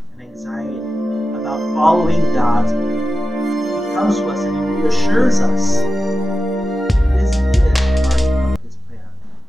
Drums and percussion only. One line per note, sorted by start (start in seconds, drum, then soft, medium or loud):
6.90 kick loud
6.90 closed hi-hat medium
7.33 closed hi-hat medium
7.54 kick medium
7.54 closed hi-hat medium
7.76 clap loud
7.76 closed hi-hat medium
7.97 closed hi-hat soft
8.04 closed hi-hat soft
8.11 closed hi-hat medium
8.18 closed hi-hat medium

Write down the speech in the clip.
and anxiety about following God's plan. He comes to us and he reassures us that this is part of his plan.